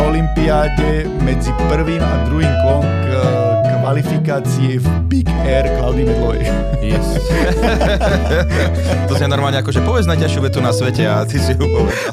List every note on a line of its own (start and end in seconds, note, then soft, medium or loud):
0.00 0.34 G#1 loud
0.00 0.33 D#5 medium
0.00 0.37 F#5 medium
0.35 0.75 F#1 medium
0.35 0.58 B2 medium
0.35 0.58 F#3 medium
0.35 0.58 A3 medium
0.35 0.59 D#4 medium
0.35 0.59 F#4 medium
0.35 0.48 D#5 medium
0.35 0.44 G#5 medium
0.62 0.75 F#5 medium
0.62 0.78 A5 medium
0.76 1.01 A1 loud
0.76 0.88 B2 medium
0.76 0.89 F#3 medium
0.76 0.89 A3 medium
0.76 0.89 D#4 loud
0.76 0.89 F#4 medium
0.76 0.89 F#5 medium
0.76 0.86 B5 medium
1.03 1.10 A1 soft
1.03 1.19 A3 soft
1.03 1.18 D#4 soft
1.03 1.18 F#4 medium
1.17 1.57 G#1 medium
1.17 1.40 E3 medium
1.17 1.41 B3 medium
1.17 1.41 D4 medium
1.17 1.41 G#4 medium
1.44 1.82 G#4 medium
1.44 1.83 B4 medium
1.58 1.83 B1 medium
1.58 1.70 E3 medium
1.58 1.70 B3 medium
1.58 1.71 D4 medium
1.58 1.71 G#4 loud
1.83 1.92 B1 soft
1.83 1.97 A4 medium
1.87 2.01 C#5 medium
1.99 2.39 D2 medium
1.99 2.21 E3 medium
1.99 2.21 B3 medium
1.99 2.22 D4 medium
1.99 2.21 G#4 medium
1.99 2.37 B4 medium
1.99 2.42 D5 medium
2.40 2.80 E2 loud
2.40 2.53 E3 medium
2.40 2.53 B3 medium
2.40 2.53 D4 medium
2.40 2.53 G#4 loud
2.40 2.64 B4 medium
2.40 2.68 E5 loud
2.65 2.82 B3 soft
2.65 2.81 D4 medium
2.65 2.81 G#4 medium
2.65 2.72 B4 medium
2.70 2.75 D5 medium
2.80 3.21 F#2 medium
2.80 3.03 C#3 medium
2.80 3.03 E3 medium
2.80 3.03 A3 medium
2.80 3.03 C#4 medium
2.80 3.03 F#4 medium
2.80 3.19 A4 medium
2.80 3.24 C#5 medium
3.21 3.61 G#2 medium
3.21 3.33 C#3 medium
3.21 3.34 E3 medium
3.21 3.34 A3 medium
3.21 3.34 C#4 medium
3.21 3.34 F#4 medium
3.21 3.59 C#5 medium
3.21 3.64 E5 loud
3.62 4.02 B2 medium
3.62 3.85 B2 medium
3.62 3.85 F#3 medium
3.62 3.85 A3 medium
3.62 3.85 D#4 medium
3.62 3.85 F#4 medium
3.62 4.01 B4 medium
3.62 4.01 D#5 medium
4.04 4.15 B2 medium
4.04 4.28 D#3 loud
4.04 4.15 F#3 medium
4.04 4.15 A3 medium
4.04 4.16 D#4 medium
4.04 4.16 F#4 medium
4.29 4.37 D#3 soft
4.29 4.44 A3 soft
4.29 4.44 D#4 soft
4.29 4.43 F#4 soft
4.44 4.84 B2 medium
4.44 4.66 E3 medium
4.44 4.66 B3 medium
4.44 4.66 D4 medium
4.44 4.66 G#4 medium
4.84 5.24 E2 medium
4.84 4.96 E3 medium
4.84 4.96 B3 medium
4.84 4.96 D4 medium
4.84 4.96 G#4 medium
5.25 5.65 B1 medium
5.25 5.47 E3 medium
5.25 5.48 B3 medium
5.25 5.47 D4 medium
5.25 5.48 G#4 medium
5.25 5.38 G#5 medium
5.38 5.52 E5 medium
5.51 5.65 B4 medium
5.66 6.06 G#1 medium
5.66 5.77 E3 medium
5.66 5.78 B3 medium
5.66 5.78 D4 medium
5.66 5.90 G#4 medium
5.66 5.78 G#4 medium
5.91 6.06 B3 soft
5.91 6.06 D4 soft
5.91 6.06 G#4 soft
5.91 6.08 A4 medium
6.06 6.46 A1 medium
6.06 6.28 E3 medium
6.06 6.28 G3 medium
6.06 6.28 C#4 medium
6.06 6.29 E4 medium
6.06 6.33 G4 medium
6.06 6.28 A4 medium
6.33 6.42 E4 medium
6.47 6.87 F#1 medium
6.47 6.59 E3 medium
6.47 6.59 G3 medium
6.47 6.59 C#4 medium
6.47 6.59 E4 medium
6.47 6.60 A4 loud
6.47 7.10 C#5 medium
6.87 7.27 G1 medium
6.87 7.11 E3 medium
6.87 7.11 G3 medium
6.87 7.11 C#4 medium
6.87 7.11 E4 medium
6.87 7.11 A4 medium
7.16 7.30 B4 medium
7.29 7.68 A1 medium
7.29 7.41 E3 medium
7.29 7.41 G3 medium
7.29 7.41 C#4 medium
7.29 7.41 E4 medium
7.29 7.41 A4 medium
7.29 7.56 A4 medium
7.56 7.70 C#4 soft
7.56 7.70 E4 medium
7.56 7.70 A4 medium
7.70 8.09 B1 medium
7.70 7.92 E3 medium
7.70 7.92 B3 medium
7.70 7.92 D4 medium
7.70 7.92 G#4 medium
8.09 8.50 D2 medium
8.09 8.21 E3 medium
8.09 8.22 B3 medium
8.09 8.22 D4 medium
8.09 8.22 G#4 medium
8.09 8.73 D5 medium
8.50 8.91 E2 medium
8.50 8.73 E3 medium
8.50 8.72 B3 medium
8.50 8.72 D4 medium
8.50 8.73 G#4 medium
8.77 8.93 C#5 medium
8.92 9.32 F#2 medium
8.92 9.03 E3 medium
8.92 9.03 B3 medium
8.92 9.04 D4 medium
8.92 9.04 G#4 medium
8.92 9.18 B4 medium
9.19 9.33 B3 soft
9.19 9.33 D4 soft
9.19 9.32 G#4 medium
9.33 9.72 G#2 medium
9.33 9.55 E3 medium
9.33 9.55 B3 medium
9.33 9.55 D4 medium
9.33 9.55 G#4 medium
9.73 10.12 E2 loud
9.73 9.86 E3 medium
9.73 9.86 B3 medium
9.73 9.86 D4 medium
9.73 9.86 G#4 medium
9.73 10.37 D5 medium
10.13 10.53 F#2 medium
10.13 10.36 E3 medium
10.13 10.37 B3 medium
10.13 10.37 D4 medium
10.13 10.37 G#4 medium
10.41 10.55 C#5 medium
10.55 10.94 G#2 medium
10.55 10.67 E3 medium
10.55 10.68 B3 medium
10.55 10.68 D4 medium
10.55 10.68 G#4 medium
10.55 10.72 B4 medium
10.82 10.96 B3 soft
10.82 10.96 D4 soft
10.82 10.96 G#4 medium
10.95 11.35 A2 medium
10.95 11.18 E3 medium
10.95 11.18 G3 medium
10.95 11.19 C#4 medium
10.95 11.19 E4 medium
10.95 11.19 A4 medium
11.36 11.76 E2 medium
11.36 11.48 E3 medium
11.36 11.49 G3 medium
11.36 11.49 C#4 medium
11.36 11.49 E4 medium
11.36 11.49 A4 medium
11.63 11.79 A4 medium
11.76 11.91 C#2 medium
11.76 11.91 E3 medium
11.76 11.91 G3 medium
11.76 11.91 C#4 medium
11.76 11.91 E4 medium
11.76 11.91 G4 medium
11.76 11.91 A4 medium